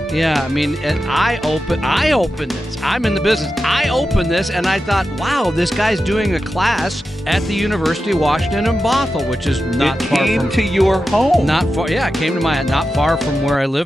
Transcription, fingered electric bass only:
0.09 F1
0.36 F1
0.63 G1
0.90 A1
1.16 A1
1.43 A1
1.70 A1
1.97 A1
2.23 A1
2.50 A1
2.77 C2
3.04 D2
3.31 D2
3.57 D2
3.84 D2
4.11 D2
4.38 D2
4.64 D2
4.91 G1
5.45 G1
5.72 G1
5.99 G1
6.25 G1
6.52 G1
6.79 G1
7.05 G1
7.32 F1
7.59 F1
8.13 F1
8.39 F1
8.66 F1
8.93 F1
9.20 F1
9.47 F1
9.73 F1
10.27 F1
10.54 F1
10.80 F1
11.07 F1
11.34 F1
11.61 A1
11.88 A1
12.41 A1
12.68 A1
12.95 A1
13.21 A1
13.48 A1

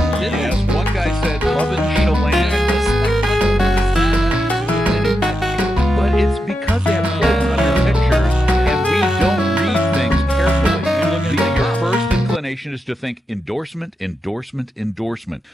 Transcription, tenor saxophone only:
Already playing: D#4
1.45 B3
1.80 D#4
2.33 F4
2.52 G#4
3.06 A#4
3.23 G#4
3.59 F#4
3.96 E4
4.50 F#4
4.61 G4
4.67 G#4
5.05 A#4
5.22 F#4
5.41 F#4
5.77 F4
7.23 A#3
7.58 C#4
8.11 D#4
8.23 F4
8.30 F#4
8.84 G#4
9.02 F#4
9.38 E4
9.68 B3
9.74 C#4
10.28 C#4
10.66 E4
10.86 D#4
11.40 C#4
11.58 A#3

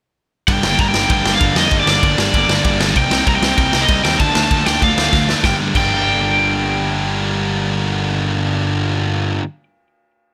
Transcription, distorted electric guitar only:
0.48 G2 D3 G3 A#3 D4
0.63 G2 D3 G3 A#3 D4
0.78 G2 D3 G3 A#3 D4
0.95 G2 D3 G3 A#3 D4
1.10 G2 D3 G3 A#3 D4
1.25 G2 D3 G3 A#3 D4
1.40 G2 D3 G3 A#3 D4
1.56 G2 D3 G3 A#3 D4
1.72 G2 D3 G3 A#3 D4
1.87 G2 D3 G3 A#3 D4
2.02 G2 D3 G3 A#3 D4
2.18 G2 D3 G3 A#3 D4
2.33 G2 D3 G3 A#3 D4
2.48 G2 D3 G3 A#3 D4
2.64 G2 D3 G3 A#3 D4
2.79 G2 D3 G3 A#3 D4
2.95 C3 G3 C4 D#4
3.11 C3 G3 C4 D#4
3.26 C3 G3 C4 D#4
3.43 C3 G3 C4 D#4
3.57 C3 G3 C4 D#4
3.73 C3 G3 C4 D#4
3.89 C3 G3 C4 D#4
4.04 C3 G3 C4 D#4
4.20 D3 F3 A3 D4
4.36 D3 F3 A3 D4
4.51 D3 F3 A3 D4
4.67 D3 F3 A3 D4
4.83 D3 F3 A3 D4
4.98 D3 F3 A3 D4
5.14 D3 F3 A3 D4
5.29 D3 F3 A3 D4
5.43 G2 D3 G3 A#3
5.47 D4
5.75 G2 D3 G3 A#3 D4

